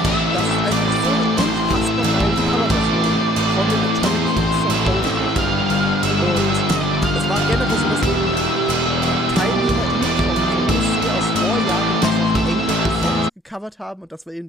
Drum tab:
CC |x-x-x-x-x-x-x-x-|x-x-x-x-x-x-x-x-|x-x-x-x-x-x-x-x-|x-x-x-x-x-x-x-x-|
SD |--------o-------|--------o-----o-|--------o-----o-|--------o-------|
BD |o---------o--o--|o---------o--o--|o---------o--o--|o---------o--o--|

CC |x-x-x-x-x-x-x-x-|
SD |--------o-----o-|
BD |o---------o--o--|